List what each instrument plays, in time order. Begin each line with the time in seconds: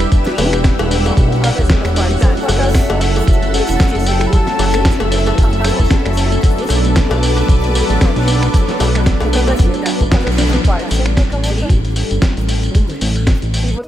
Already playing: analog synth pad G4 E6
0.00 synth arpeggio sound B3, finger snap, closed hi-hat, tambourine
0.11 analog polysynth G3 D4 E4 B4, synth arpeggio sound G3, analog synth pad F#5, kick, closed hi-hat, tambourine
0.26 synth arpeggio sound B3, snare, closed hi-hat, tambourine
0.38 analog synth bass E1, synth arpeggio sound G3, open hi-hat, tambourine, cowbell
0.53 synth arpeggio sound B3, finger snap, closed hi-hat, tambourine
0.64 synth arpeggio sound D4, kick, snare, closed hi-hat, tambourine
0.79 analog synth bass E1, synth arpeggio sound B3, closed hi-hat, tambourine, cowbell
0.90 synth arpeggio sound D4, open hi-hat, tambourine
1.05 synth arpeggio sound B3, closed hi-hat, tambourine, cowbell
1.17 analog synth bass B1, synth arpeggio sound G3, kick, closed hi-hat, tambourine
1.31 synth arpeggio sound B3, closed hi-hat, tambourine
1.43 analog polysynth G3 D4 E4 C#5, synth arpeggio sound D4, finger snap, open hi-hat, tambourine
1.58 analog synth bass D1, synth arpeggio sound E4, kick, closed hi-hat, tambourine
1.70 synth arpeggio sound G3, kick, snare, closed hi-hat, tambourine
1.84 analog synth bass E1, synth arpeggio sound B3, finger snap, closed hi-hat, tambourine
1.96 synth arpeggio sound D4, open hi-hat, tambourine
2.11 synth arpeggio sound B3, closed hi-hat, tambourine
2.22 analog polysynth F#3 C#4 E4 A4, synth arpeggio sound F#3, analog synth pad A4 E6, kick, closed hi-hat, tambourine
2.37 synth arpeggio sound A3, closed hi-hat, tambourine
2.48 analog synth bass F#1, synth arpeggio sound F#3, open hi-hat, tambourine, cowbell
2.63 synth arpeggio sound A3, closed hi-hat, tambourine
2.74 synth arpeggio sound C#4, flute E5, kick, snare, closed hi-hat, tambourine
2.89 analog synth bass F#1, synth arpeggio sound A3, closed hi-hat, tambourine, cowbell
3.01 synth arpeggio sound C#4, open hi-hat, tambourine
3.16 synth arpeggio sound A3, closed hi-hat, tambourine, cowbell
3.27 analog synth bass F#1, synth arpeggio sound F#3, flute E5, kick, closed hi-hat, tambourine
3.42 synth arpeggio sound A3, closed hi-hat, tambourine
3.53 analog polysynth F#3 C#4 E4 A4, synth arpeggio sound C#4, flute F#5, open hi-hat, tambourine
3.69 analog synth bass E1, synth arpeggio sound E4, closed hi-hat, tambourine
3.80 synth arpeggio sound F#3, kick, snare, closed hi-hat, tambourine
3.95 analog synth bass F#1, synth arpeggio sound A3, closed hi-hat, tambourine
4.06 synth arpeggio sound C#4, flute G5, open hi-hat, tambourine
4.21 synth arpeggio sound A3, finger snap, closed hi-hat, tambourine
4.27 flute B5
4.32 analog polysynth F#3 C#4 E4 A4, synth arpeggio sound F#3, analog synth pad E5, flute A5, kick, closed hi-hat, tambourine
4.47 synth arpeggio sound A3, snare, closed hi-hat, tambourine
4.59 analog synth bass F#1, synth arpeggio sound F#3, open hi-hat, tambourine, cowbell
4.74 synth arpeggio sound A3, finger snap, closed hi-hat, tambourine
4.85 synth arpeggio sound C#4, kick, snare, closed hi-hat, tambourine
5.00 analog synth bass F#1, synth arpeggio sound A3, closed hi-hat, tambourine, cowbell
5.12 synth arpeggio sound C#4, open hi-hat, tambourine
5.26 synth arpeggio sound A3, closed hi-hat, tambourine, cowbell
5.38 analog synth bass F#1, synth arpeggio sound F#3, kick, closed hi-hat, tambourine
5.53 synth arpeggio sound A3, closed hi-hat, tambourine
5.64 analog polysynth F#3 C#4 E4 A4, synth arpeggio sound C#4, finger snap, open hi-hat, tambourine
5.79 analog synth bass E1, synth arpeggio sound E4, kick, closed hi-hat, tambourine
5.90 synth arpeggio sound F#3, kick, snare, closed hi-hat, tambourine
6.05 analog synth bass F#1, synth arpeggio sound A3, finger snap, closed hi-hat, tambourine
6.17 synth arpeggio sound C#4, open hi-hat, tambourine
6.32 synth arpeggio sound A3, closed hi-hat, tambourine
6.43 analog polysynth F#3 B3 D4 A4, synth arpeggio sound F#3, analog synth pad B4 A5 D6, kick, closed hi-hat, tambourine
6.58 synth arpeggio sound A3, closed hi-hat, tambourine
6.69 analog synth bass B1, synth arpeggio sound F#3, open hi-hat, tambourine, cowbell
6.85 synth arpeggio sound A3, closed hi-hat, tambourine
6.96 synth arpeggio sound B3, kick, snare, closed hi-hat, tambourine
7.11 analog synth bass B1, synth arpeggio sound A3, closed hi-hat, tambourine, cowbell
7.22 synth arpeggio sound B3, open hi-hat, tambourine
7.37 synth arpeggio sound A3, closed hi-hat, tambourine, cowbell
7.49 analog synth bass B1, synth arpeggio sound F#3, kick, closed hi-hat, tambourine
7.63 synth arpeggio sound A3, closed hi-hat, tambourine
7.74 analog polysynth F#3 B3 D4 A4, synth arpeggio sound B3, open hi-hat, tambourine
7.89 analog synth bass A1, synth arpeggio sound D4, closed hi-hat, tambourine
8.01 synth arpeggio sound F#3, kick, snare, closed hi-hat, tambourine
8.16 analog synth bass B1, synth arpeggio sound A3, closed hi-hat, tambourine
8.27 synth arpeggio sound B3, open hi-hat, tambourine
8.42 synth arpeggio sound A3, finger snap, closed hi-hat, tambourine
8.53 analog polysynth F#3 B3 D4 A4, synth arpeggio sound F#3, kick, closed hi-hat, tambourine
8.68 synth arpeggio sound A3, snare, closed hi-hat, tambourine
8.80 analog synth bass B1, synth arpeggio sound F#3, open hi-hat, tambourine, cowbell
8.95 synth arpeggio sound A3, finger snap, closed hi-hat, tambourine
9.06 synth arpeggio sound B3, kick, snare, closed hi-hat, tambourine
9.20 analog synth bass B1, synth arpeggio sound A3, closed hi-hat, tambourine, cowbell
9.33 synth arpeggio sound B3, open hi-hat, tambourine
9.47 synth arpeggio sound A3, closed hi-hat, tambourine, cowbell
9.59 analog synth bass F#1, synth arpeggio sound F#3, kick, closed hi-hat, tambourine
9.74 synth arpeggio sound A3, closed hi-hat, tambourine
9.84 analog polysynth F#3 B3 D4 B4, synth arpeggio sound F#4, finger snap, open hi-hat, tambourine
10.00 analog synth bass F#1, synth arpeggio sound A3, kick, closed hi-hat, tambourine
10.12 synth arpeggio sound F#4, kick, snare, closed hi-hat, tambourine
10.26 analog synth bass B1, synth arpeggio sound A3, finger snap, closed hi-hat, tambourine
10.38 synth arpeggio sound D4, snare, open hi-hat, tambourine
10.53 synth arpeggio sound B3, snare, closed hi-hat, tambourine
10.63 analog polysynth G3 C#4 E4 A4, kick, closed hi-hat, tambourine
10.79 closed hi-hat, tambourine
10.91 analog synth bass A1, open hi-hat, tambourine
11.06 finger snap, closed hi-hat, tambourine
11.17 kick, snare, closed hi-hat, tambourine
11.32 analog synth bass A1, closed hi-hat, tambourine
11.44 open hi-hat, tambourine
11.58 closed hi-hat, tambourine
11.69 analog synth bass A1, kick, closed hi-hat, tambourine
11.85 closed hi-hat, tambourine
11.95 analog polysynth G3 C#4 E4 A4, open hi-hat, tambourine
12.10 analog synth bass G1, closed hi-hat, tambourine
12.22 kick, snare, closed hi-hat, tambourine
12.37 analog synth bass A1, closed hi-hat, tambourine
12.49 open hi-hat, tambourine
12.63 closed hi-hat, tambourine
12.74 analog polysynth G3 C#4 E4 A4, kick, closed hi-hat, tambourine
12.90 closed hi-hat, tambourine
13.01 analog synth bass A1, open hi-hat, tambourine
13.16 closed hi-hat, tambourine
13.27 kick, snare, closed hi-hat, tambourine
13.42 analog synth bass A1, closed hi-hat, tambourine
13.54 open hi-hat, tambourine
13.69 closed hi-hat, tambourine